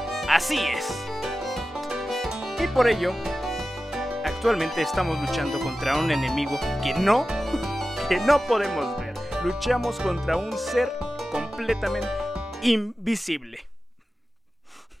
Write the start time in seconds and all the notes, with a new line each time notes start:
Already playing: G2 G3 D4
0.07 B3 G4 D#5
0.23 D2 D3 G3 D5
0.41 G4 C5
0.56 D3 G3 B3 G4 B4 D5 G5
0.73 D4 A4
0.88 G1 G2 G3 B4
1.07 A4
1.22 D3 G3 B3 D4 G4 B4 D5 G5
1.40 G3 B3 G4 C5
1.56 D2 D3 B3 B4
1.74 D4
1.90 D3 G3 B3 G4 D5 G5
2.08 B3 G4 B4
2.24 D2 D3 G3 A4
2.31 A3
2.41 D4 G4
2.57 C2 D3 A3 D4 F#4 D5 A5
2.75 D4 E4 F#4
2.91 B1 A2 A3 F#4
3.09 D4 G4
3.24 A1 D3 A3 D4 F#4 A4 D5 A5
3.42 D4 F#4 B4
3.58 G1 G2 G3
3.77 D4
3.92 D3 G3 B3 G4 D5 G5
4.11 G4
4.26 D2 D3 G3 B4
4.44 G4 D5
4.59 D3 G3 B3 G4 D5 G5
4.72 B5
4.78 B3 D4 G4
4.84 A5
4.93 C2 C3 G3 G5
5.12 C4
5.27 E3 G3 C4 E4 G4 C5 G5
5.45 G3 B5
5.61 B1 B2 E4 C6
5.79 G4 D6
5.94 C2 C3 G3 C4 E4 C5 G5 B5
6.12 E4 A#5
6.28 D2 D3 A3 A5
6.45 D4 G5
6.61 C2 D3 A3 D4 F#4 D5 F#5 A5
6.78 D4 F#4 E5
6.95 B1 B2 A3 F#5
7.13 D4 A4
7.28 A1 A2 A3 F#4 D5 A5
7.46 D4 F#5
7.63 G1 G2 G3 G5
7.81 D4 F#5
7.96 D3 G3 B3 G4 D5 E5 G5
8.14 B3 D4 G4 D#5
8.30 D2 D3 G3 D5
8.48 G4
8.63 D3 G3 B3 D4 G4 D5 G5
8.81 B3 G4
8.98 G1 D3
9.15 D4 C5
9.31 A1 A3 D4 G4 D5 G5
9.50 G3
9.65 B1 D4
9.83 D4 A#4
9.99 C2 A3 G4 A4 D5 G5
10.17 G3
10.33 D2 D4
10.51 D4 C5
10.66 A3 F#4 D5 A5
10.85 D4
11.01 A1 D4
11.19 D4 A#4
11.34 A3 F#4 A4 D5 A5
11.53 D4
11.69 G1 G3
11.86 D4 C5
12.01 A3 G4 D5 G5
12.20 D4
12.35 D2 G3
12.53 D3 A#4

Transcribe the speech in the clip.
Así es. Y por ello, actualmente estamos luchando contra un enemigo que no que no podemos ver. Luchamos contra un ser completamente invisible.